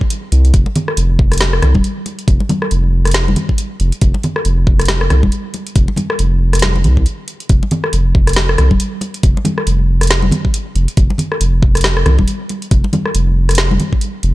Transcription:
0.01 kick medium
0.10 closed hi-hat medium
0.32 0.52 C2 medium
0.32 closed hi-hat medium
0.45 closed hi-hat soft
0.54 0.65 F1 loud
0.54 kick loud
0.54 closed hi-hat medium
0.66 muted conga medium
0.76 closed hi-hat soft
0.76 low conga medium
0.88 cross-stick medium
0.97 1.61 F1 medium
0.97 closed hi-hat medium
1.19 kick loud
1.32 cross-stick soft
1.32 closed hi-hat soft
1.33 closed hi-hat medium
1.38 snare loud
1.38 closed hi-hat medium
1.41 closed hi-hat medium
1.41 muted conga medium
1.53 cross-stick medium
1.62 1.74 C2 loud
1.62 cross-stick medium
1.62 closed hi-hat soft
1.62 low conga medium
1.75 1.84 D#1 loud
1.75 kick medium
1.75 high conga loud
1.84 closed hi-hat medium
2.06 closed hi-hat medium
2.06 muted conga soft
2.19 closed hi-hat soft
2.28 2.39 F1 loud
2.28 kick loud
2.28 closed hi-hat medium
2.40 muted conga medium
2.49 closed hi-hat soft
2.49 high conga medium
2.49 low conga medium
2.62 cross-stick medium
2.71 3.35 F1 medium
2.71 closed hi-hat medium
3.05 cross-stick medium
3.05 closed hi-hat soft
3.07 closed hi-hat medium
3.11 snare loud
3.11 closed hi-hat medium
3.14 closed hi-hat medium
3.28 high conga medium
3.36 closed hi-hat soft
3.36 low conga medium
3.49 kick medium
3.58 closed hi-hat medium
3.80 3.92 F1 loud
3.80 closed hi-hat medium
3.92 closed hi-hat soft
4.01 4.13 F1 loud
4.01 kick loud
4.01 closed hi-hat medium
4.14 muted conga medium
4.23 closed hi-hat soft
4.23 low conga medium
4.36 cross-stick medium
4.45 5.09 F1 medium
4.45 closed hi-hat medium
4.67 kick loud
4.79 cross-stick medium
4.79 closed hi-hat soft
4.81 closed hi-hat medium
4.85 snare loud
4.85 closed hi-hat medium
4.88 closed hi-hat medium
4.88 muted conga medium
5.01 cross-stick medium
5.10 5.22 C2 loud
5.10 cross-stick medium
5.10 closed hi-hat soft
5.10 low conga medium
5.23 5.31 D#1 loud
5.23 kick medium
5.23 high conga medium
5.32 closed hi-hat medium
5.54 closed hi-hat medium
5.54 muted conga medium
5.67 closed hi-hat soft
5.76 5.87 F1 loud
5.76 kick loud
5.76 closed hi-hat medium
5.88 muted conga medium
5.96 closed hi-hat medium
5.96 high conga medium
5.96 low conga medium
6.10 cross-stick medium
6.19 6.86 F1 medium
6.19 closed hi-hat medium
6.53 cross-stick medium
6.53 closed hi-hat soft
6.55 closed hi-hat medium
6.59 snare loud
6.59 closed hi-hat medium
6.62 closed hi-hat medium
6.62 high conga medium
6.76 muted conga soft
6.76 high conga medium
6.84 7.06 C2 medium
6.84 closed hi-hat medium
6.84 low conga medium
6.97 kick medium
7.06 closed hi-hat medium
7.28 closed hi-hat medium
7.40 closed hi-hat soft
7.49 7.61 F1 loud
7.49 kick loud
7.49 closed hi-hat medium
7.63 muted conga medium
7.71 closed hi-hat medium
7.71 low conga medium
7.84 cross-stick medium
7.93 8.57 F1 medium
7.93 closed hi-hat medium
8.15 kick loud
8.27 cross-stick medium
8.27 closed hi-hat soft
8.29 closed hi-hat medium
8.33 snare loud
8.33 closed hi-hat medium
8.36 closed hi-hat medium
8.36 muted conga medium
8.49 cross-stick medium
8.58 8.70 C2 loud
8.58 cross-stick medium
8.58 closed hi-hat medium
8.58 low conga medium
8.71 8.79 D#1 medium
8.71 kick medium
8.71 high conga medium
8.80 closed hi-hat medium
9.01 closed hi-hat medium
9.01 muted conga medium
9.14 closed hi-hat soft
9.23 9.35 F1 loud
9.23 kick loud
9.23 closed hi-hat medium
9.37 muted conga medium
9.45 closed hi-hat medium
9.45 high conga medium
9.45 low conga medium
9.58 cross-stick medium
9.67 10.31 F1 medium
9.67 closed hi-hat medium
10.01 cross-stick medium
10.01 closed hi-hat soft
10.03 closed hi-hat medium
10.07 snare loud
10.07 closed hi-hat medium
10.11 closed hi-hat medium
10.22 high conga medium
10.31 closed hi-hat medium
10.31 low conga medium
10.45 kick medium
10.54 closed hi-hat medium
10.75 10.87 F1 loud
10.75 closed hi-hat medium
10.88 closed hi-hat soft
10.97 11.09 F1 loud
10.97 kick loud
10.97 closed hi-hat medium
11.10 muted conga medium
11.18 closed hi-hat medium
11.18 low conga medium
11.32 cross-stick medium
11.41 12.05 F1 medium
11.41 closed hi-hat medium
11.63 kick loud
11.75 cross-stick medium
11.75 closed hi-hat soft
11.77 closed hi-hat medium
11.81 snare loud
11.81 closed hi-hat medium
11.81 muted conga medium
11.97 cross-stick medium
12.06 12.18 C2 loud
12.06 cross-stick medium
12.06 closed hi-hat soft
12.06 low conga medium
12.18 12.27 D#1 loud
12.18 kick medium
12.18 high conga loud
12.28 closed hi-hat medium
12.49 closed hi-hat medium
12.49 muted conga medium
12.62 closed hi-hat soft
12.71 12.83 F1 loud
12.71 kick loud
12.71 closed hi-hat medium
12.84 muted conga medium
12.93 closed hi-hat medium
12.93 high conga loud
12.93 low conga medium
13.06 cross-stick medium
13.15 13.79 F1 medium
13.15 closed hi-hat medium
13.49 cross-stick soft
13.49 closed hi-hat soft
13.51 closed hi-hat medium
13.55 snare loud
13.55 closed hi-hat medium
13.58 closed hi-hat medium
13.71 high conga loud
13.80 closed hi-hat soft
13.80 low conga medium
13.93 kick medium
14.01 closed hi-hat medium
14.23 14.34 F1 loud
14.23 closed hi-hat medium

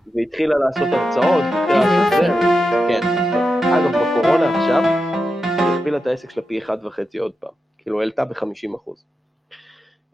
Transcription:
0.76 0.88 F3 medium
0.76 0.88 F4 medium
0.76 0.88 F5 medium
0.92 1.16 G#3 medium
0.92 1.20 A#3 medium
0.92 1.16 G#4 medium
0.92 1.16 C5 medium
1.22 1.46 F3 medium
1.22 1.50 C4 medium
1.22 1.46 F4 medium
1.22 1.46 F5 medium
1.51 1.76 G#3 medium
1.51 1.66 D#4 medium
1.51 1.76 G#4 medium
1.51 1.76 C5 medium
1.67 1.83 F4 loud
1.81 2.06 F3 medium
1.81 2.06 F4 medium
1.81 2.11 G#4 loud
1.81 2.06 F5 medium
2.11 2.36 A#3 medium
2.11 2.18 G4 loud
2.11 2.36 A#4 medium
2.11 2.36 D5 medium
2.28 2.99 F4 medium
2.41 2.66 F3 medium
2.41 2.66 F4 medium
2.41 2.66 F5 medium
2.71 2.96 A#3 medium
2.71 2.97 A#4 medium
2.71 2.97 D5 medium
3.02 3.14 F3 medium
3.02 3.14 F4 medium
3.02 3.15 F5 medium
3.17 3.29 F3 medium
3.17 3.29 F4 medium
3.17 3.30 F5 medium
3.32 3.57 B3 medium
3.32 3.61 B3 medium
3.32 3.57 B4 medium
3.32 3.57 D5 medium
3.62 3.87 F3 medium
3.62 3.91 C4 medium
3.62 3.87 F4 medium
3.62 3.87 F5 medium
3.93 4.18 B3 medium
3.93 4.21 D4 loud
3.93 4.18 B4 medium
3.93 4.18 D5 medium
4.23 4.48 E3 medium
4.23 4.48 E4 medium
4.23 4.40 F4 loud
4.23 4.48 E5 medium
4.39 5.29 E4 loud
4.54 4.78 G3 medium
4.54 4.79 G4 medium
4.54 4.79 C5 medium
4.84 5.08 E3 medium
4.84 5.08 E4 medium
4.84 5.09 E5 medium
5.13 5.38 G3 medium
5.13 5.38 G4 medium
5.13 5.38 C5 medium
5.43 5.56 F3 medium
5.43 5.56 F4 medium
5.43 5.56 F5 medium
5.58 5.72 F3 medium
5.58 5.72 C4 medium
5.58 5.72 F4 medium
5.58 5.72 G4 medium
5.58 5.73 G#4 medium
5.58 5.73 C5 medium

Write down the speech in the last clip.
והתחילה לעשות הרצאות, והתחילה לעשות יופי. זה. כן, כן. אגב, בקורונה עכשיו, היא הכפילה את העסק שלה פי אחד וחצי עוד פעם. כאילו, העלתה ב-50 אחוז.